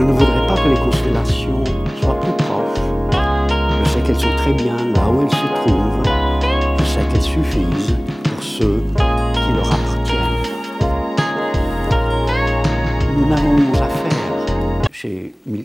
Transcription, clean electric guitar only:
0.00 0.21 G#4 medium
0.21 0.57 A#4 loud
0.57 2.72 C#5 loud
3.14 3.50 G#4 medium
3.51 4.19 A#4 loud
4.23 5.32 A#4 loud
5.33 6.02 G#4 medium
6.07 6.43 B4 loud
6.43 8.58 C#5 loud
9.00 9.36 G#4 medium
9.36 10.08 A#4 medium
10.09 11.14 A#4 loud
11.19 11.87 G#4 medium
11.92 12.29 A#4 loud
12.29 14.44 C#5 loud

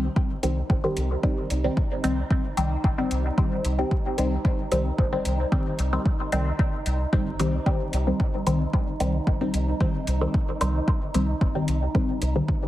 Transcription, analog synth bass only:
0.43 0.62 C2 loud
0.70 0.89 G1 medium
0.97 1.16 C2 medium
1.50 1.70 C2 loud
2.04 2.23 C2 medium
2.57 2.77 C2 loud
2.84 3.04 G1 medium
3.11 3.30 C2 medium
3.65 3.84 C2 loud
4.18 4.38 C2 medium
4.72 4.91 C2 loud
4.98 5.18 G1 medium
5.25 5.45 C2 medium
5.79 5.98 C2 loud
6.32 6.52 C2 medium
6.86 7.05 C2 medium
7.13 7.41 G1 medium
7.39 7.59 C2 loud
7.93 8.12 C2 loud
8.47 8.66 C2 medium
9.00 9.20 C2 loud
9.27 9.46 G1 medium
9.54 9.73 C2 medium
10.07 10.27 C2 loud
10.61 10.80 C2 medium
11.14 11.34 C2 loud
11.41 11.61 G1 medium
11.68 11.88 C2 medium
12.22 12.41 C2 loud

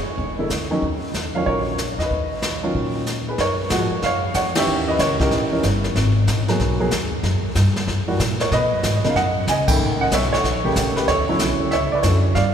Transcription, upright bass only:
0.06 muted upright bass stroke soft
0.18 0.48 E1 medium
0.50 0.80 D2 medium
0.82 1.12 D#2 medium
1.14 1.44 E2 medium
1.46 1.95 A#1 medium
1.98 2.09 E2 medium
2.11 2.72 D#2 medium
2.74 3.36 A#2 medium
3.38 3.70 F#2 medium
3.70 3.90 G#2 medium
3.91 muted upright bass stroke soft
4.02 4.34 F#2 medium
4.34 4.66 F2 medium
4.67 4.98 D#2 medium
4.99 5.30 C#2 medium
5.31 5.50 A#1 medium
5.51 muted upright bass stroke soft
5.63 5.94 G1 medium
5.95 6.26 G#1 medium
6.27 6.58 A#1 medium
6.59 6.90 B1 medium
6.91 7.22 D#2 medium
7.23 7.42 F#2 medium
7.43 muted upright bass stroke soft
7.55 7.86 G2 medium
7.87 8.18 F#2 medium
8.19 8.50 A#2 medium
8.52 8.62 B2 medium
8.62 8.72 A#2 medium
8.72 8.83 F#2 medium
8.83 9.03 G#2 medium
9.04 muted upright bass stroke soft
9.15 9.47 F#2 medium
9.47 9.78 C#2 medium
9.79 10.10 A1 medium
10.11 10.43 B1 medium
10.43 10.75 A#1 medium
10.76 10.95 A#1 loud
10.96 muted upright bass stroke soft
11.08 11.38 D2 medium
11.39 11.59 B1 medium
11.60 muted upright bass stroke soft
11.71 12.03 C#2 medium
12.03 12.34 F#2 medium
12.35 12.53 G2 medium

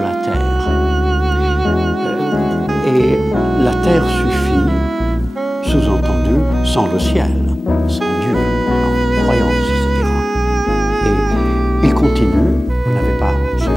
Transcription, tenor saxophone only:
0.00 0.37 F4 medium
0.35 2.67 F#4 medium
2.68 2.98 G#4 medium
3.00 3.35 A4 medium
3.34 4.70 F#4 loud
4.68 5.19 E4 medium
5.36 5.70 C#4 medium
5.69 6.01 D#4 medium
6.02 6.38 D#4 medium
6.36 6.55 C#4 medium
6.53 7.19 D#4 medium
8.01 8.35 G#4 loud
8.34 10.04 B4 loud
10.03 11.38 G#4 loud
11.37 12.01 G4 medium
12.03 12.39 A4 medium
12.70 13.57 B4 medium
13.60 13.68 E4 medium
13.67 13.76 D#4 medium

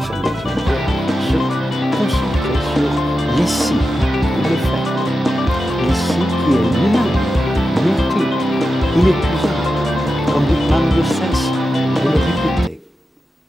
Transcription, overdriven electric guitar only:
0.66 1.07 C3 medium
0.66 1.07 E3 medium
0.66 0.89 G3 medium
0.66 0.90 C4 medium
0.66 0.87 E4 medium
0.88 1.08 G3 medium
0.88 1.10 C4 medium
0.88 1.10 E4 medium
1.08 1.92 C3 medium
1.08 1.91 E3 medium
1.08 1.72 G3 medium
1.08 1.72 C4 loud
1.08 1.70 E4 loud
1.71 1.92 G3 medium
1.71 1.93 C4 medium
1.71 1.93 E4 medium
1.92 2.33 E3 medium
1.92 2.15 G3 medium
1.92 2.14 C4 medium
1.92 2.12 E4 medium
2.13 2.34 G3 soft
2.13 2.35 C4 medium
2.13 2.33 E4 medium
2.34 2.73 D3 medium
2.34 2.56 A3 medium
2.34 2.55 D4 medium
2.34 2.53 F4 medium
2.54 2.74 A3 medium
2.54 2.76 D4 medium
2.54 2.76 F4 medium
2.74 3.57 D3 medium
2.74 3.37 A3 medium
2.74 3.36 D4 medium
2.74 3.35 F4 loud
3.37 3.57 A3 soft
3.37 3.59 D4 medium
3.37 3.59 F4 medium
3.58 3.99 D3 medium
3.58 3.79 A3 medium
3.58 3.79 D4 medium
3.58 3.77 F4 medium
3.78 3.99 A3 medium
3.78 4.00 D4 medium
3.78 3.99 F4 medium
3.98 4.40 C3 medium
3.98 4.42 E3 medium
3.98 4.21 G3 medium
3.98 4.20 C4 medium
3.98 4.20 E4 medium
4.20 4.42 G3 medium
4.20 4.43 C4 medium
4.20 4.43 E4 medium
4.42 5.26 C3 loud
4.42 5.25 E3 loud
4.42 5.06 G3 loud
4.42 5.06 C4 loud
4.42 5.05 E4 loud
5.05 5.25 G3 medium
5.05 5.26 C4 medium
5.05 5.28 E4 medium
5.25 5.48 E3 medium
5.25 5.47 G3 medium
5.25 5.47 C4 medium
5.25 5.46 E4 medium
5.47 5.66 F3 medium
5.47 5.68 A3 medium
5.47 5.69 C4 medium
5.47 5.69 F4 loud
5.68 6.10 F3 medium
5.68 5.89 A3 medium
5.68 5.89 C4 medium
5.68 5.88 F4 loud
5.89 6.11 A3 medium
5.89 6.12 C4 medium
5.89 6.11 F4 medium
6.11 6.92 F3 medium
6.11 6.74 A3 loud
6.11 6.74 C4 loud
6.11 6.72 F4 loud
6.73 6.94 A3 medium
6.73 6.95 C4 medium
6.73 6.94 F4 medium
6.94 7.35 F3 medium
6.94 7.16 A3 medium
6.94 7.16 C4 medium
6.94 7.13 F4 medium
7.14 7.36 A3 medium
7.14 7.37 C4 medium
7.14 7.34 F4 medium
7.36 7.74 C3 medium
7.36 7.75 E3 medium
7.36 7.57 G3 medium
7.36 7.57 C4 loud
7.36 7.54 E4 loud
7.56 7.75 G3 medium
7.56 7.76 C4 medium
7.56 7.76 E4 medium
7.75 8.60 C3 medium
7.75 8.58 E3 medium
7.75 8.39 G3 loud
7.75 8.39 C4 loud
7.75 8.37 E4 loud
8.38 8.59 G3 medium
8.38 8.60 C4 medium
8.38 8.60 E4 medium
8.59 9.01 E3 medium
8.59 8.83 G3 medium
8.59 8.82 C4 medium
8.59 8.80 E4 medium
8.82 9.03 G3 medium
8.82 9.05 C4 medium
8.82 9.02 E4 medium
9.04 9.44 D3 medium
9.04 9.25 A3 loud
9.04 9.25 D4 medium
9.04 9.23 F4 loud
9.24 9.44 A3 medium
9.24 9.46 D4 medium
9.24 9.46 F4 medium
9.45 10.27 D3 medium
9.45 10.09 A3 medium
9.45 10.08 D4 loud
9.45 10.07 F4 loud
10.08 10.29 A3 medium
10.08 10.29 D4 medium
10.08 10.30 F4 medium
10.29 10.69 D3 medium
10.29 10.50 A3 medium
10.29 10.50 D4 medium
10.29 10.48 F4 medium
10.49 10.70 A3 medium
10.49 10.70 D4 medium
10.49 10.69 F4 medium
10.70 11.11 C3 medium
10.70 11.12 E3 medium
10.70 10.92 G3 medium
10.70 10.92 C4 loud
10.70 10.90 E4 medium
10.91 11.12 G3 medium
10.91 11.13 C4 medium
10.91 11.14 E4 medium
11.13 11.96 C3 loud
11.13 11.94 E3 loud
11.13 11.75 G3 loud
11.13 11.75 C4 loud
11.13 11.74 E4 loud
11.74 11.94 G3 medium
11.74 11.95 C4 medium
11.74 11.96 E4 medium
11.94 12.18 E3 medium
11.94 12.15 G3 medium
11.94 12.16 C4 medium
11.94 12.16 E4 medium
12.16 12.36 F3 medium
12.16 12.36 A3 medium
12.16 12.37 C4 medium
12.16 12.38 F4 medium
12.37 12.67 F3 medium
12.37 12.58 A3 loud
12.37 12.57 C4 loud
12.37 12.56 F4 loud
12.57 12.67 A3 medium
12.57 12.67 C4 medium
12.57 12.67 F4 medium

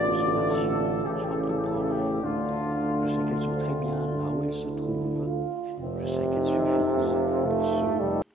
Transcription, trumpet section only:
0.00 0.49 D5 medium
0.50 1.06 A4 medium
1.05 1.14 G4 soft
1.14 1.22 A4 soft
1.23 1.31 G4 soft
1.29 1.38 A4 soft
1.40 1.48 G4 soft
1.48 1.56 A4 soft
1.57 1.65 G4 soft
1.65 1.73 A4 soft
1.74 1.82 G4 soft
1.82 1.91 A4 soft
1.92 2.24 G4 soft
2.24 4.65 F4 medium
6.36 7.43 A4 soft
7.45 8.22 A4 soft

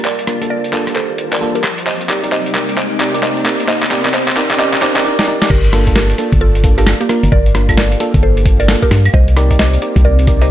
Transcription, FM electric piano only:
0.27 0.39 A#3 medium
0.27 0.39 D4 medium
0.27 0.39 F4 medium
0.27 0.39 A#4 medium
0.42 0.71 A#3 medium
0.42 0.71 D4 medium
0.42 0.71 F4 medium
0.42 0.71 A4 medium
0.73 1.39 A#3 medium
0.73 1.39 D4 medium
0.73 1.39 F4 medium
0.73 1.39 A4 medium
1.41 1.60 A#3 loud
1.41 1.60 D4 medium
1.41 1.60 F4 medium
1.41 1.60 A4 loud
2.09 2.21 D#4 medium
2.09 2.21 G4 medium
2.09 2.21 A#4 medium
2.09 2.21 D5 medium
2.23 2.53 D#4 medium
2.23 2.53 G4 medium
2.23 2.53 A#4 medium
2.23 2.53 D5 medium
2.55 2.76 D#4 medium
2.55 2.76 G4 medium
2.55 2.76 A#4 medium
2.55 2.76 D5 medium
3.00 3.12 D#4 medium
3.00 3.12 G4 medium
3.00 3.12 A#4 medium
3.00 3.12 D5 loud
3.14 3.44 D#4 medium
3.14 3.44 G4 medium
3.14 3.44 A#4 medium
3.14 3.44 D5 loud
3.46 3.67 D#4 medium
3.46 3.67 G4 medium
3.46 3.67 A#4 medium
3.46 3.67 D5 medium
3.91 4.03 D#4 medium
3.91 4.03 G4 medium
3.91 4.03 A#4 medium
3.91 4.03 D5 loud
4.05 4.12 D#4 medium
4.05 4.12 G4 medium
4.05 4.12 A#4 medium
4.05 4.12 D5 medium
4.36 4.49 D#4 medium
4.36 4.49 G4 medium
4.36 4.49 A#4 medium
4.36 4.49 D5 loud
4.51 4.58 D#4 medium
4.51 4.58 G4 medium
4.51 4.58 A#4 medium
4.51 4.58 D5 loud
4.59 4.71 D#4 loud
4.59 4.71 G4 medium
4.59 4.71 A#4 medium
4.59 4.71 D5 loud
4.73 4.81 D#4 medium
4.73 4.81 G4 medium
4.73 4.81 A#4 medium
4.73 4.81 D5 loud
4.82 4.94 D#4 loud
4.82 4.94 G4 medium
4.82 4.94 A#4 medium
4.82 4.94 D5 loud
4.96 5.03 D#4 loud
4.96 5.03 G4 medium
4.96 5.03 A#4 medium
4.96 5.03 D5 loud
5.05 5.17 D#4 loud
5.05 5.17 G4 medium
5.05 5.17 A#4 medium
5.05 5.17 D5 loud
5.19 5.26 D#4 loud
5.19 5.26 G4 medium
5.19 5.26 A#4 medium
5.19 5.26 D5 loud
5.27 5.39 D#4 loud
5.27 5.39 G4 medium
5.27 5.39 A#4 medium
5.27 5.39 D5 loud
5.42 5.49 D#4 medium
5.42 5.49 G4 medium
5.42 5.49 A#4 medium
5.42 5.49 D5 loud
5.73 5.85 A#3 medium
5.73 5.85 D4 medium
5.73 5.85 F4 medium
5.73 5.85 A4 loud
5.87 6.16 A#3 medium
5.87 6.16 D4 medium
5.87 6.16 F4 medium
5.87 6.16 A4 loud
6.18 6.62 A#3 medium
6.18 6.62 D4 medium
6.18 6.62 F4 medium
6.18 6.62 A4 medium
6.64 6.76 A#3 medium
6.64 6.76 D4 medium
6.64 6.76 F4 medium
6.64 6.76 A4 loud
6.78 6.95 A#3 medium
6.78 6.95 D4 medium
6.78 6.95 F4 medium
6.78 6.95 A4 loud
7.09 7.28 A#3 medium
7.09 7.29 D4 medium
7.09 7.28 F4 medium
7.09 7.29 A#4 loud
7.55 7.67 A#3 medium
7.55 7.67 D4 medium
7.55 7.67 F4 medium
7.55 7.67 A#4 medium
7.69 7.98 A#3 medium
7.69 7.98 D4 medium
7.69 7.98 F4 medium
7.69 7.98 A4 medium
8.00 8.66 A#3 medium
8.00 8.66 D4 medium
8.00 8.66 F4 medium
8.00 8.66 A4 loud
8.68 8.88 A#3 loud
8.68 8.88 D4 medium
8.68 8.88 F4 medium
8.68 8.88 A4 loud
9.37 9.49 D#4 medium
9.37 9.49 G4 medium
9.37 9.49 A#4 medium
9.37 9.49 D5 loud
9.51 9.80 D#4 medium
9.51 9.80 G4 medium
9.51 9.80 A#4 medium
9.51 9.80 D5 loud
9.82 10.25 D#4 medium
9.82 10.25 G4 medium
9.82 10.25 A#4 medium
9.82 10.25 D5 medium
10.28 10.40 D#4 medium
10.28 10.40 G4 medium
10.28 10.40 A#4 medium
10.28 10.40 D5 loud
10.42 10.51 D#4 loud
10.42 10.51 G4 medium
10.42 10.51 A#4 medium
10.42 10.51 D5 loud

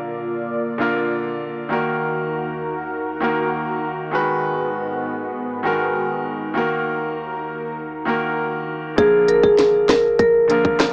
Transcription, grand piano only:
0.00 0.33 D3 medium
0.00 0.34 A#3 medium
0.00 0.35 F4 medium
0.00 0.35 A#4 medium
0.78 1.58 D3 medium
0.78 1.59 A#3 medium
0.78 1.60 F4 medium
0.78 1.60 A#4 loud
1.69 2.76 D#3 medium
1.69 2.76 A#3 medium
1.69 2.77 F#4 medium
1.69 2.78 A#4 medium
3.21 4.01 D#3 medium
3.21 4.01 A#3 medium
3.21 4.02 F#4 medium
3.21 4.03 A#4 medium
4.11 5.18 D#3 medium
4.11 5.19 G#3 medium
4.11 5.19 F#4 medium
4.11 5.20 B4 loud
5.63 6.43 D#3 medium
5.63 6.44 G#3 medium
5.63 6.44 F#4 medium
5.63 6.45 A#4 loud
6.54 7.61 D#3 medium
6.54 7.61 A#3 medium
6.54 7.62 F#4 medium
6.54 7.62 A#4 medium
8.05 8.86 D#3 medium
8.05 8.86 A#3 medium
8.05 8.87 F#4 medium
8.05 8.87 A#4 loud
8.96 10.03 D3 medium
8.96 10.03 F3 medium
8.96 10.04 A#3 medium
8.96 10.04 F4 medium
8.96 10.05 A#4 medium
10.48 10.92 D3 medium
10.48 10.92 F3 medium
10.48 10.92 A#3 medium
10.48 10.92 F4 medium
10.48 10.92 A#4 medium

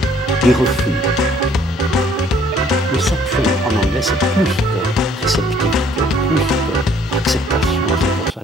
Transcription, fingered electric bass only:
0.03 0.19 G1 medium
0.28 0.36 G1 medium
0.41 0.57 C#2 medium
0.67 0.75 C#2 medium
0.79 0.96 A1 medium
1.05 1.13 A1 medium
1.17 1.34 C#2 medium
1.43 1.51 C#2 medium
1.55 1.72 E2 medium
1.80 1.89 E2 medium
1.93 2.09 F#2 medium
2.19 2.27 F#2 medium
2.31 2.48 D2 medium
2.57 2.65 D2 medium
2.70 2.86 F#2 medium
2.96 3.04 F#2 loud
3.07 3.24 C2 medium
3.33 3.41 C2 medium
3.46 3.62 F#2 medium
3.70 3.79 F#2 medium
3.83 4.00 D2 medium
4.08 4.17 D2 medium
4.21 4.38 F#2 loud
4.46 4.55 F#2 medium
4.59 4.75 A2 medium
4.84 4.93 A2 loud
4.97 5.13 B2 medium
5.22 5.31 G#1 medium
5.35 5.52 A1 loud
5.61 5.69 A1 medium
5.74 5.90 C#2 medium
5.98 6.07 C#2 medium
6.11 6.28 G1 medium
6.36 6.45 G1 medium
6.49 6.65 C#2 medium
6.74 6.82 C#2 medium
6.87 7.03 A1 medium
7.12 7.21 A1 medium
7.26 7.42 C#2 medium
7.50 7.58 C#2 medium
7.63 7.79 E2 medium
7.88 7.97 E2 medium
8.01 8.17 F#2 medium
8.27 8.30 D#2 medium

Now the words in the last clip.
ni refus. Reception en anglais, c'est plus que réceptivité, plus que acceptation, c'est pour ça